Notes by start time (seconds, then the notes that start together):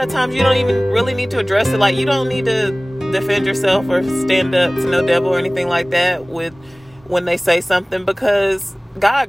Already playing: D#3 G3 C5
0.10 G4
0.39 G2 B4
0.69 G4
0.99 G3
1.33 G4
1.65 C3 C5
1.97 G4
2.32 G3
2.66 G4
3.01 D#4
3.36 C4
3.72 G3
4.07 D#4
4.41 C3
4.65 D#4
4.76 G4
4.87 C5
4.98 D#5